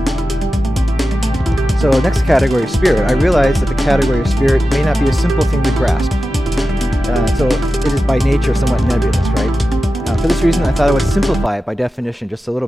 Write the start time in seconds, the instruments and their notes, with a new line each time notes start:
Already playing: analog synth bass E1, analog synth pad D3 G3 E4, synth texture G4
0.07 synth arpeggio sound D4, snare, closed hi-hat
0.18 synth arpeggio sound E4, closed hi-hat
0.30 synth arpeggio sound G4, closed hi-hat
0.41 synth arpeggio sound G3, closed hi-hat
0.53 analog synth bass A1, analog synth pad C3 A3 G4, synth arpeggio sound G3, kick, closed hi-hat
0.65 synth arpeggio sound A3, closed hi-hat
0.76 synth arpeggio sound C4, kick, closed hi-hat
0.88 synth arpeggio sound E4, closed hi-hat
0.99 synth arpeggio sound G4, snare, closed hi-hat
1.11 synth arpeggio sound G3, closed hi-hat
1.23 synth arpeggio sound A3, closed hi-hat
1.34 synth arpeggio sound C4, kick, closed hi-hat
1.40 kick
1.46 synth arpeggio sound E4, kick, closed hi-hat
1.52 kick
1.58 synth arpeggio sound G4, closed hi-hat
1.69 synth arpeggio sound G3, kick, closed hi-hat
1.81 synth arpeggio sound A3, closed hi-hat
1.92 synth arpeggio sound C4, snare, closed hi-hat
2.04 synth arpeggio sound E4, closed hi-hat
2.16 synth arpeggio sound G4, kick, closed hi-hat
2.27 synth arpeggio sound G3, closed hi-hat
2.31 closed hi-hat
2.35 synth arpeggio sound G3, closed hi-hat
2.39 analog synth pad D3 G3 E4, kick, closed hi-hat
2.43 closed hi-hat
2.47 closed hi-hat
2.51 synth arpeggio sound B3, closed hi-hat
2.55 closed hi-hat
2.58 synth arpeggio sound D4, closed hi-hat
2.62 closed hi-hat
2.66 closed hi-hat
2.70 closed hi-hat
2.74 analog synth bass E1, synth arpeggio sound E4, kick, closed hi-hat
2.85 synth arpeggio sound G4, snare, closed hi-hat
2.97 synth arpeggio sound G3, closed hi-hat
3.09 synth arpeggio sound B3, closed hi-hat
3.20 synth arpeggio sound D4, kick, closed hi-hat
3.32 synth arpeggio sound E4, closed hi-hat
3.44 synth arpeggio sound G4, closed hi-hat
3.55 synth arpeggio sound G3, kick, closed hi-hat
3.67 synth arpeggio sound E4, closed hi-hat
3.78 synth arpeggio sound D4, snare, closed hi-hat
3.90 synth arpeggio sound G3, closed hi-hat
4.02 analog synth bass F#1, synth arpeggio sound D4, snare, closed hi-hat
4.14 synth arpeggio sound E4
4.25 analog synth bass A1, analog synth pad C3 A3 G4, synth arpeggio sound G3, kick
4.31 closed hi-hat
4.37 synth arpeggio sound A3, closed hi-hat
4.48 synth arpeggio sound C4, kick, closed hi-hat
4.60 synth arpeggio sound E4, closed hi-hat
4.72 synth arpeggio sound G4, snare, closed hi-hat
4.83 synth arpeggio sound G3, closed hi-hat
4.95 synth arpeggio sound A3, closed hi-hat
5.06 synth arpeggio sound C4, closed hi-hat
5.12 kick
5.18 synth arpeggio sound E4, closed hi-hat
5.30 synth arpeggio sound G4, closed hi-hat
5.41 synth arpeggio sound G3, kick, closed hi-hat
5.53 synth arpeggio sound A3, closed hi-hat
5.65 synth arpeggio sound C4, snare, closed hi-hat
5.76 synth arpeggio sound E4, closed hi-hat
5.88 synth arpeggio sound G4, kick, closed hi-hat
6.00 synth arpeggio sound C4, closed hi-hat
6.11 analog synth pad D3 G3 E4, synth arpeggio sound G3, kick, closed hi-hat
6.23 synth arpeggio sound B3, closed hi-hat
6.34 synth arpeggio sound D4, kick, closed hi-hat
6.46 analog synth bass E1, synth arpeggio sound E4, closed hi-hat
6.52 closed hi-hat
6.58 synth arpeggio sound G4, snare
6.69 synth arpeggio sound G3, closed hi-hat
6.77 closed hi-hat
6.81 synth arpeggio sound B3, closed hi-hat
6.85 closed hi-hat
6.93 synth arpeggio sound D4, kick, closed hi-hat
7.04 synth arpeggio sound E4, closed hi-hat
7.16 synth arpeggio sound G4, closed hi-hat
7.27 synth arpeggio sound G3, kick, closed hi-hat
7.39 synth arpeggio sound B3, closed hi-hat
7.51 synth arpeggio sound D4, snare, closed hi-hat
7.62 synth arpeggio sound E4, closed hi-hat
7.65 closed hi-hat
7.68 closed hi-hat
7.71 closed hi-hat
7.74 synth arpeggio sound G4, closed hi-hat
7.77 closed hi-hat
7.80 closed hi-hat
7.82 closed hi-hat
7.85 synth arpeggio sound D4, closed hi-hat
7.89 closed hi-hat
7.97 analog synth bass A1, analog synth pad C3 A3 G4, synth arpeggio sound G3, kick, closed hi-hat
8.09 synth arpeggio sound A3, closed hi-hat
8.20 synth arpeggio sound C4, kick, closed hi-hat
8.32 synth arpeggio sound E4, closed hi-hat
8.44 synth arpeggio sound G4, closed hi-hat
8.55 synth arpeggio sound G3, closed hi-hat
8.67 synth arpeggio sound A3, closed hi-hat
8.79 synth arpeggio sound C4, kick, closed hi-hat
8.83 kick
8.87 synth arpeggio sound E4, kick, closed hi-hat
9.02 synth arpeggio sound G4, closed hi-hat
9.13 synth arpeggio sound G3, kick, closed hi-hat
9.16 kick
9.18 kick
9.21 kick
9.23 synth arpeggio sound A3, kick, closed hi-hat
9.37 synth arpeggio sound C4, snare, closed hi-hat
9.48 synth arpeggio sound E4
9.54 closed hi-hat
9.60 synth arpeggio sound G4, kick, closed hi-hat
9.72 synth arpeggio sound C4, closed hi-hat
9.83 analog synth pad D3 G3 E4, synth arpeggio sound G3, kick, closed hi-hat
9.95 synth arpeggio sound B3, closed hi-hat
10.06 synth arpeggio sound D4, kick, closed hi-hat
10.11 kick
10.14 analog synth bass E1, synth arpeggio sound E4, kick, closed hi-hat
10.21 closed hi-hat
10.24 closed hi-hat
10.27 synth arpeggio sound G4, snare, closed hi-hat
10.30 closed hi-hat
10.33 closed hi-hat
10.36 closed hi-hat
10.39 synth arpeggio sound G3, closed hi-hat
10.41 closed hi-hat
10.53 synth arpeggio sound B3, closed hi-hat
10.65 synth arpeggio sound D4, kick, closed hi-hat
10.76 synth arpeggio sound E4, closed hi-hat
10.88 synth arpeggio sound G4, closed hi-hat
10.92 closed hi-hat
10.96 synth arpeggio sound E4, closed hi-hat
11.00 kick, closed hi-hat
11.03 kick, closed hi-hat
11.05 kick, closed hi-hat
11.08 synth arpeggio sound E4, kick, closed hi-hat
11.23 synth arpeggio sound G4, snare, closed hi-hat
11.34 synth arpeggio sound G3, closed hi-hat